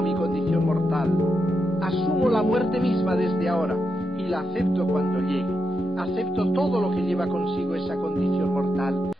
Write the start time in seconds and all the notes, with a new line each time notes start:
Already playing: F#3 C#4
0.16 G#4
0.32 C#4
0.47 E3
0.61 G#4
1.04 F#3 C#4
1.20 A4
1.48 C#4
1.93 F#4
2.22 A3 C#4
2.52 A4
2.81 F#3 C#4
3.11 A4
3.41 C#4
3.71 A4
4.01 C#4
4.30 F#4
4.59 F#3 C#4
4.89 A4
5.19 C#4
5.49 F#4
5.78 C#4
6.08 F#4
6.37 F#3 C#4
6.67 G#4
6.97 C#4
7.26 G#4
7.57 C#4
7.86 G#4
8.16 F#3 C#4
8.45 G#4
8.75 C#4
9.05 G#4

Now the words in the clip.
mi condición mortal, asumo la muerte misma desde ahora y la acepto cuando llegue. Acepto todo lo que lleva consigo esa condición mortal,